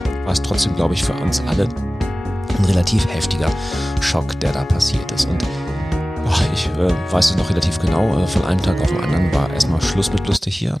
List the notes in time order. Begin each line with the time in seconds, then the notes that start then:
0.05 C#2 C#3 C#4 F4 G#4, kick, closed hi-hat
0.29 C#2, closed hi-hat
0.54 C#2 C#4 F4 G#4, kick, snare, closed hi-hat
0.79 C#2 G#2, closed hi-hat, floor tom
1.03 C#3 C#4 F4 G#4, kick, closed hi-hat
1.27 C#2 B2, closed hi-hat
1.51 C#2 A#2 C#4 F4 G#4, kick, snare, closed hi-hat
1.76 C#2 G#2, closed hi-hat
2.00 F#1 A#3 F#4 G#4, kick, closed hi-hat
2.25 F#1, closed hi-hat
2.50 F#1 A#3 F#4 G#4, kick, snare, closed hi-hat
2.74 F#1, closed hi-hat, floor tom
2.98 A#3 F#4 A#4, kick, closed hi-hat
3.23 F#1 F#5, snare, closed hi-hat
3.46 F#1 A#3 F#4 G#4 G#5, kick, snare, closed hi-hat
3.71 C#2 C#3 C#4 F4 G#4 G#5, closed hi-hat
3.97 kick, closed hi-hat
4.20 C#2, closed hi-hat
4.44 C#2 C#4 F4 G#4, kick, snare, closed hi-hat
4.70 C#2 G#2, closed hi-hat, floor tom
4.94 C#3 C#4 F4 G#4, kick, closed hi-hat
5.18 C#2 B2, closed hi-hat
5.42 C#2 C#3 C#4 F4 A#4, kick, snare, closed hi-hat
5.67 C#2 D#3, closed hi-hat
5.80 floor tom
5.92 D#2 D#3 D#4 F#4 A#4, kick, closed hi-hat
6.16 D#2, closed hi-hat
6.40 D#2 D#4 F#4 G#4, kick, snare, closed hi-hat
6.65 D#2, closed hi-hat, floor tom
6.89 D#4 F#4 C#5, kick, closed hi-hat
7.14 D#2, closed hi-hat
7.37 D#2 D#4 F#4 C#5, kick, snare, closed hi-hat
7.63 D#2, closed hi-hat
7.75 floor tom
7.86 C#2 C#3 C#4 F4 G#4, kick, closed hi-hat
8.11 C#2 D#3 D#4, closed hi-hat
8.35 C#2 C#3 C#4 F4 A#4, kick, snare, closed hi-hat
8.60 C#2 C#3 D#3 D#4, closed hi-hat, floor tom
8.84 F3 C#4 F4 B4, kick, closed hi-hat
9.09 C#2 D#3, snare, closed hi-hat
9.33 C#2 C#4 F4 G#4, kick, snare, closed hi-hat
9.37 C#3
9.58 C#2 B2, closed hi-hat
9.71 floor tom
9.82 F#1 A#3 F#4 G#4, kick, closed hi-hat
10.06 F#1, closed hi-hat
10.31 F#1 A#3 F#4 A#4, kick, snare, closed hi-hat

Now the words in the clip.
war es trotzdem, glaube ich, für uns alle ein relativ heftiger Schock, der da passiert ist. Und ja, ich äh, weiß es noch relativ genau. Äh, von einem Tag auf den anderen war erstmal Schluss mit lustig hier.